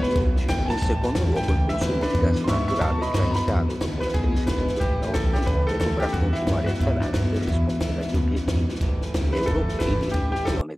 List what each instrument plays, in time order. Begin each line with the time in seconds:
Already playing: steel-string acoustic guitar B2 D#3 A3 B3 F#4
0.02 clean electric guitar B2 F#3, upright piano B4, muted upright bass stroke, snare
0.09 snare
0.16 upright bass B1, steel-string acoustic guitar F#2, clean electric guitar B2 F#3, kick, snare
0.36 clean electric guitar B2 F#3, muted upright bass stroke, snare
0.48 upright bass G#1, clean electric guitar B2 F#3, steel-string acoustic guitar D#3 A3 B3 F#4, upright piano G5, kick, snare, hi-hat pedal
0.66 clean electric guitar B2 F#3, steel-string acoustic guitar F#4, upright piano G#5, snare
0.70 steel-string acoustic guitar B3, upright piano A5, muted upright bass stroke
0.76 snare
0.82 upright bass A1, clean electric guitar A2 E3, steel-string acoustic guitar A2, kick, snare
1.02 clean electric guitar A2 E3, muted upright bass stroke, snare
1.15 upright bass E2, clean electric guitar A2 F#3, steel-string acoustic guitar E3 G3 C#4 E4, kick, snare, hi-hat pedal
1.36 clean electric guitar A2 E3, steel-string acoustic guitar C#4 E4, upright piano G5, muted upright bass stroke, snare
1.42 snare
1.48 upright bass C#2, steel-string acoustic guitar E2, clean electric guitar A2 E3, upright piano G5, kick, snare
1.68 clean electric guitar A2 E3, upright piano E5, muted upright bass stroke, snare
1.81 upright bass D2, clean electric guitar A2 E3, steel-string acoustic guitar E3 G3 C#4 E4, upright piano B4, kick, snare, hi-hat pedal
2.01 clean electric guitar A2 E3, steel-string acoustic guitar C#4 E4, upright piano D4 B4, muted upright bass stroke, snare
2.08 snare
2.15 steel-string acoustic guitar E2, clean electric guitar E2 B2, upright bass E2, kick, snare
2.35 clean electric guitar E2 B2, muted upright bass stroke, snare
2.44 upright bass G#2, steel-string acoustic guitar D3, upright piano C6, kick, snare, hi-hat pedal
2.48 clean electric guitar E2 C#3, steel-string acoustic guitar G#3 B3 E4, upright piano E5 C#6
2.68 clean electric guitar E2 B2, steel-string acoustic guitar B3 E4, upright piano E5 C#6, muted upright bass stroke, snare
2.75 snare
2.81 clean electric guitar B2 F#3, upright bass B2, steel-string acoustic guitar B2, upright piano A5 C#6, kick, snare
3.01 clean electric guitar B2 F#3, upright piano D#5 B5, muted upright bass stroke, snare
3.14 upright bass F#2, clean electric guitar B2 F#3, steel-string acoustic guitar D#3 A3 B3 F#4, upright piano D#5 B5, kick, snare, hi-hat pedal
3.31 steel-string acoustic guitar F#4, upright piano A#5, snare
3.35 clean electric guitar B2 F#3, steel-string acoustic guitar B3, upright piano B5, muted upright bass stroke
3.48 upright bass E2, steel-string acoustic guitar E2, clean electric guitar E2 B2, kick, snare
3.68 clean electric guitar E2 B2, muted upright bass stroke, snare
3.81 upright bass D2, clean electric guitar E2 C#3, steel-string acoustic guitar D3 G#3 B3 E4, kick, snare, hi-hat pedal
4.00 clean electric guitar E2 B2, steel-string acoustic guitar B3 E4, upright piano B4, muted upright bass stroke, snare
4.08 snare
4.14 upright bass B1, clean electric guitar E2 B2, steel-string acoustic guitar B2, upright piano G#4, kick, snare
4.35 clean electric guitar E2 B2, muted upright bass stroke, snare
4.47 upright bass G#1, clean electric guitar E2 B2, steel-string acoustic guitar D3 G#3 B3 E4, upright piano B4, kick, snare, hi-hat pedal
4.68 clean electric guitar E2 B2, steel-string acoustic guitar B3 E4, muted upright bass stroke, snare
4.75 snare
4.80 upright bass A1, clean electric guitar A2 E3, steel-string acoustic guitar A2, upright piano G4, kick, snare
5.01 clean electric guitar A2 E3, muted upright bass stroke, snare
5.14 upright bass B1, clean electric guitar A2 F#3, steel-string acoustic guitar E3 G3 C#4 E4, upright piano A4, kick, snare, hi-hat pedal
5.33 clean electric guitar A2 E3, steel-string acoustic guitar C#4 E4, upright piano G4, muted upright bass stroke, snare
5.41 snare
5.46 upright bass C#2, steel-string acoustic guitar E2, clean electric guitar A2 E3, upright piano B4, kick, snare
5.67 clean electric guitar A2 E3, upright piano A4, muted upright bass stroke, snare
5.80 upright bass D2, clean electric guitar A2 E3, steel-string acoustic guitar E3 G3 C#4 E4, upright piano A4, kick, snare, hi-hat pedal
6.00 clean electric guitar A2 E3, steel-string acoustic guitar C#4 E4, upright piano G4, muted upright bass stroke, snare
6.07 snare
6.13 upright bass E2, steel-string acoustic guitar E2, clean electric guitar E2 B2, upright piano F#4, kick, snare
6.33 clean electric guitar E2 B2, upright piano E4, muted upright bass stroke, snare
6.47 clean electric guitar E2 C#3, upright bass F#2, steel-string acoustic guitar D3 G#3 B3 E4, kick, snare, hi-hat pedal
6.66 clean electric guitar E2 B2, steel-string acoustic guitar B3 E4, upright piano F#4, muted upright bass stroke, snare
6.74 snare
6.79 clean electric guitar E2 B2, upright bass G#2, steel-string acoustic guitar B2, upright piano E4, kick, snare
7.00 clean electric guitar E2 B2, upright piano D4, muted upright bass stroke, snare
7.13 clean electric guitar E2 B2, upright bass F#2, steel-string acoustic guitar D3 G#3 B3 E4, upright piano F#4, kick, snare, hi-hat pedal
7.34 clean electric guitar E2 B2, steel-string acoustic guitar B3 E4, muted upright bass stroke, snare
7.41 snare
7.47 upright bass E2, clean electric guitar E2 B2, steel-string acoustic guitar E2, upright piano E4, kick, snare
7.68 clean electric guitar E2 B2, muted upright bass stroke, snare
7.80 upright bass C#2, clean electric guitar E2 C#3, steel-string acoustic guitar D3 G#3 B3 E4, kick, snare, hi-hat pedal
8.01 clean electric guitar E2 B2, steel-string acoustic guitar B3 E4, muted upright bass stroke, snare
8.08 snare
8.14 upright bass D2, clean electric guitar E2 B2, steel-string acoustic guitar F#2, kick, snare
8.35 clean electric guitar E2 B2, muted upright bass stroke, snare
8.48 clean electric guitar E2 B2, upright bass E2, steel-string acoustic guitar G#2, kick, snare, hi-hat pedal
8.68 clean electric guitar E2 B2, muted upright bass stroke, snare
8.75 snare
8.81 upright bass A1, clean electric guitar A2 E3, steel-string acoustic guitar A2, kick, snare
9.01 clean electric guitar A2 E3, muted upright bass stroke, snare
9.14 upright bass C#2, clean electric guitar A2 F#3, steel-string acoustic guitar E3 G3 C#4 E4, kick, snare, hi-hat pedal
9.33 clean electric guitar A2 E3, steel-string acoustic guitar E4, upright piano B4, muted upright bass stroke, snare
9.37 steel-string acoustic guitar C#4
9.42 snare
9.46 upright bass F#1, steel-string acoustic guitar E2, clean electric guitar A2 E3, upright piano A4, kick, snare
9.68 clean electric guitar A2 E3, muted upright bass stroke, snare
9.79 upright bass G1, clean electric guitar A2 E3, steel-string acoustic guitar E3 G3 C#4 E4, upright piano B4, kick, snare, hi-hat pedal
10.01 clean electric guitar A2 E3, steel-string acoustic guitar C#4 E4, muted upright bass stroke, snare
10.08 upright piano G4, snare
10.14 upright bass A1, steel-string acoustic guitar A2, clean electric guitar A2 E3, kick, snare
10.32 clean electric guitar A2 E3, upright piano G4, muted upright bass stroke, snare
10.45 upright bass B1, clean electric guitar A2 F#3, steel-string acoustic guitar E3 G3 C#4 E4, upright piano A4, kick, snare, hi-hat pedal